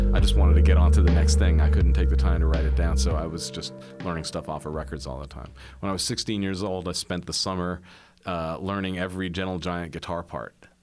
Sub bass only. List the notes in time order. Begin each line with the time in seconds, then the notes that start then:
Already playing: G1
0.34 D2
1.80 C2
2.37 C2
2.90 C2
4.73 C2
5.30 C2
5.83 C2
6.19 G1
7.29 G1